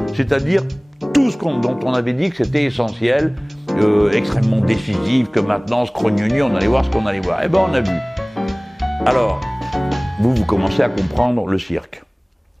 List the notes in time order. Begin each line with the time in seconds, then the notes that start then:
0.08 G#2, closed hi-hat
0.27 A2
0.39 A#2, closed hi-hat
0.58 C3, closed hi-hat
0.70 D3, closed hi-hat
1.01 D3 G#3 A#3 C#4 F#4, closed hi-hat
1.32 closed hi-hat
1.50 D#3 G3 A#3 D4 F4
1.63 closed hi-hat
1.94 closed hi-hat
2.25 closed hi-hat
2.44 C3, closed hi-hat
2.56 closed hi-hat
2.75 A#2
2.88 closed hi-hat
3.19 C3, closed hi-hat
3.37 D3
3.50 closed hi-hat
3.67 F3 G3 A#3 C4 D4, closed hi-hat
3.81 closed hi-hat
4.00 D3
4.12 F3 G3 A#3 C4 D4, closed hi-hat
4.31 C3, closed hi-hat
4.43 closed hi-hat
4.62 F3 G3 A#3 C4 D4
4.73 D3, closed hi-hat
4.93 D#3 G3 A#3 C4 F4, closed hi-hat
5.05 closed hi-hat
5.36 D#3 G3 A#3 C4 D4, closed hi-hat
5.67 closed hi-hat
5.99 F3 G3 A3 C4 D#4, closed hi-hat
6.17 closed hi-hat
6.30 A#1 D5, kick, ride
6.49 G3 C4 D4 F4
6.60 C2, kick, snare, hi-hat pedal, ride
6.80 kick
6.92 D2 G5, kick, ride
7.23 D#2, kick, hi-hat pedal, ride
7.54 E2 G3 B3 D4 F#4 E5, kick, ride
7.85 B2 E5, kick, hi-hat pedal, ride
8.16 A2 C#5, kick, ride
8.36 G3 A#3 C#4 G4 G5
8.48 E2, kick, hi-hat pedal, ride
8.79 D2 F#5, kick, ride
8.99 F#3 A3 C#4 E4
9.10 C#2 B5, kick, snare, hi-hat pedal, ride
9.30 kick
9.42 B1 A5, kick, ride
9.61 A5, snare
9.72 C#2 F#3 A3 C#4 F#4 F#5, kick, hi-hat pedal, ride
9.92 G#5, snare, ride
10.02 F2
10.36 D#2, kick, hi-hat pedal, ride
10.56 F#3 G#3 C#4 D4
10.67 A#1, kick, ride
10.97 D2, kick, snare, hi-hat pedal, ride
11.17 A#5, kick, ride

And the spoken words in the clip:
C'est-à-dire tout ce dont on avait dit que c'était essentiel, euh, extrêmement décisif, que maintenant, ce crognoni, on allait voir ce qu'on allait voir. Eh ben, on a vu. Alors, vous, vous commencez à comprendre le cirque.